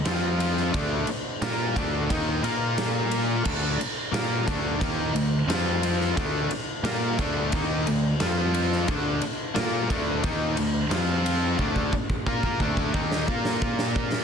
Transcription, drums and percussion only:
0.05 snare, ride
0.40 ride
0.57 snare
0.74 kick, ride
1.07 ride
1.42 snare, ride
1.76 kick, ride
2.10 kick, ride
2.44 ride
2.78 snare, ride
3.11 ride
3.45 kick, crash
3.81 ride
4.14 snare, ride
4.48 kick, ride
4.81 kick, ride
5.16 ride
5.50 snare, ride
5.83 ride
6.01 snare
6.17 kick, ride
6.51 ride
6.85 snare, ride
7.19 kick, ride
7.52 kick, ride
7.87 ride
8.20 snare, ride
8.54 ride
8.72 snare
8.88 kick, ride
9.22 ride
9.56 snare, ride
9.90 kick, ride
10.24 kick, ride
10.57 ride
10.91 snare, ride
11.26 ride
11.59 kick
11.76 kick
11.93 kick
12.10 kick
12.27 kick
12.43 kick
12.60 kick
12.77 kick
12.94 kick
13.12 snare
13.28 kick
13.45 snare
13.62 kick
13.79 snare
13.96 kick
14.12 snare

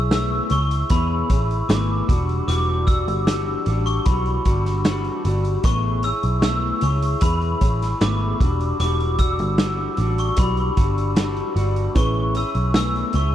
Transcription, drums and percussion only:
0.11 snare, closed hi-hat
0.50 closed hi-hat
0.71 closed hi-hat
0.90 kick, closed hi-hat
1.30 kick, closed hi-hat
1.51 closed hi-hat
1.69 snare, closed hi-hat
2.09 kick, closed hi-hat
2.29 closed hi-hat
2.49 closed hi-hat
2.87 kick, closed hi-hat
3.08 closed hi-hat
3.27 snare, closed hi-hat
3.66 closed hi-hat
3.87 closed hi-hat
4.05 kick, closed hi-hat
4.26 closed hi-hat
4.45 kick, closed hi-hat
4.66 snare, closed hi-hat
4.85 snare, closed hi-hat
5.04 closed hi-hat
5.25 closed hi-hat
5.45 closed hi-hat
5.64 kick, closed hi-hat
6.03 closed hi-hat
6.23 closed hi-hat
6.42 snare, closed hi-hat
6.81 closed hi-hat
7.02 closed hi-hat
7.21 kick, closed hi-hat
7.41 closed hi-hat
7.61 kick, closed hi-hat
7.82 snare, closed hi-hat
8.01 snare, closed hi-hat
8.40 kick, closed hi-hat
8.60 closed hi-hat
8.80 closed hi-hat
9.00 closed hi-hat
9.18 kick, closed hi-hat
9.39 closed hi-hat
9.58 snare, closed hi-hat
9.97 closed hi-hat
10.18 closed hi-hat
10.37 kick, closed hi-hat
10.57 closed hi-hat
10.77 kick, closed hi-hat
10.98 closed hi-hat
11.16 snare, closed hi-hat
11.36 closed hi-hat
11.56 closed hi-hat
11.76 closed hi-hat
11.95 kick, closed hi-hat
12.35 closed hi-hat
12.55 closed hi-hat
12.74 snare, closed hi-hat
12.96 closed hi-hat
13.13 closed hi-hat

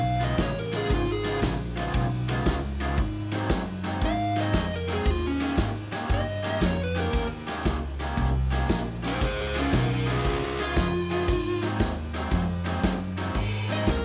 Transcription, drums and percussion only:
0.20 snare, ride
0.38 kick, snare, ride
0.73 snare, ride
0.90 kick, ride
1.24 snare, ride
1.42 kick, snare, ride
1.77 snare, ride
1.94 kick, ride
2.29 snare, ride
2.46 kick, snare, ride
2.80 snare, ride
2.98 kick, ride
3.32 snare, ride
3.49 kick, snare, ride
3.84 snare, ride
4.01 kick, snare, ride
4.36 snare, ride
4.53 kick, snare, ride
4.88 snare, ride
5.06 kick, ride
5.40 snare, ride
5.58 kick, snare, ride
5.92 snare, ride
6.10 kick, ride
6.44 snare, ride
6.61 kick, snare, ride
6.96 snare, ride
7.13 kick, ride
7.48 snare, ride
7.65 kick, snare, ride
8.00 snare, ride
8.17 kick, ride
8.52 snare, ride
8.69 kick, snare, ride
9.04 snare, ride
9.21 kick, snare, ride
9.55 snare, ride
9.73 kick, snare, ride
10.07 snare, ride
10.25 kick, ride
10.59 snare, ride
10.76 kick, snare, ride
11.11 snare, ride
11.28 kick, snare, ride
11.63 snare, ride
11.80 kick, snare, ride
12.14 snare, ride
12.31 kick, snare, ride
12.66 snare, ride
12.84 kick, snare, ride
13.17 snare, ride
13.35 kick, snare, crash
13.69 snare, closed hi-hat
13.87 kick, snare, closed hi-hat

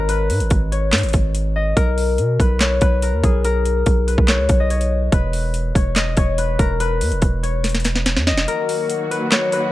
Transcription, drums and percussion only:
0.09 closed hi-hat
0.30 closed hi-hat, open hi-hat
0.40 closed hi-hat
0.50 kick, closed hi-hat
0.72 closed hi-hat
0.93 snare, clap, closed hi-hat
0.98 closed hi-hat
1.03 closed hi-hat
1.09 closed hi-hat
1.13 kick, closed hi-hat
1.35 closed hi-hat
1.77 kick, closed hi-hat
1.98 open hi-hat
2.18 closed hi-hat
2.40 kick, closed hi-hat
2.60 snare, clap, closed hi-hat
2.81 kick, closed hi-hat
3.02 closed hi-hat
3.24 kick, closed hi-hat
3.45 closed hi-hat
3.65 closed hi-hat
3.86 kick, closed hi-hat
4.08 closed hi-hat
4.18 kick
4.28 snare, clap, closed hi-hat
4.49 kick, closed hi-hat
4.70 closed hi-hat
4.81 closed hi-hat
5.12 kick, closed hi-hat
5.33 open hi-hat
5.54 closed hi-hat
5.75 kick, closed hi-hat
5.96 snare, clap, closed hi-hat
6.17 kick, closed hi-hat
6.38 closed hi-hat
6.59 kick, closed hi-hat
6.80 closed hi-hat
7.01 closed hi-hat, open hi-hat
7.12 closed hi-hat
7.22 kick, closed hi-hat
7.44 closed hi-hat
7.64 snare, closed hi-hat
7.69 closed hi-hat
7.75 snare, closed hi-hat
7.80 closed hi-hat
7.85 snare, closed hi-hat
7.96 snare
8.06 snare, closed hi-hat
8.17 snare
8.27 snare
8.38 snare
8.48 closed hi-hat
8.69 open hi-hat
8.90 closed hi-hat
9.11 closed hi-hat
9.32 snare, clap, closed hi-hat
9.52 closed hi-hat

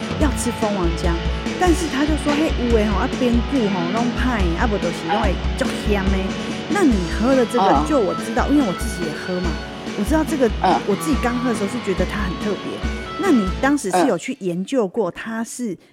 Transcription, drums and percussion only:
0.01 snare
0.11 floor tom
0.21 kick, crash
0.62 snare, crash
0.84 kick
1.04 kick, crash
1.25 kick
1.46 snare, crash
1.67 kick, crash
1.87 crash
2.08 kick
2.29 snare, crash
2.50 kick
2.70 kick, crash
2.92 kick
3.12 snare, crash
3.34 kick
3.55 crash
3.97 snare, crash
4.18 kick
4.40 kick, crash
4.61 kick
4.82 snare, crash
5.24 kick, crash
5.44 kick
5.65 snare, crash
5.86 kick
6.07 kick, snare
6.28 snare
6.39 snare
6.49 snare
6.70 snare
6.81 snare
6.91 kick, snare, crash
7.12 kick
7.32 snare, open hi-hat
7.75 kick, snare, open hi-hat
8.18 snare, open hi-hat
8.39 kick
8.60 snare, open hi-hat
8.81 kick
9.02 snare, open hi-hat
9.44 kick, snare, open hi-hat
9.86 snare, open hi-hat
10.07 kick
10.28 snare, open hi-hat
10.50 kick
10.70 snare, open hi-hat
11.13 kick, snare, open hi-hat
11.55 snare, open hi-hat
11.98 kick, snare, open hi-hat
12.19 kick
12.41 snare, open hi-hat
12.83 kick, snare, open hi-hat
13.25 snare, open hi-hat
13.47 kick, crash

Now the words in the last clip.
要吃蜂王浆，嗯，但是他就说，嘿，有诶吼，啊边固吼，弄派啊不都是弄会 足咸诶。那你喝的这个，就我知道，因为我自己也喝嘛。我知道这个，嗯、我自己刚喝的时候是觉得它很特别。那你当时是有去研究过，它是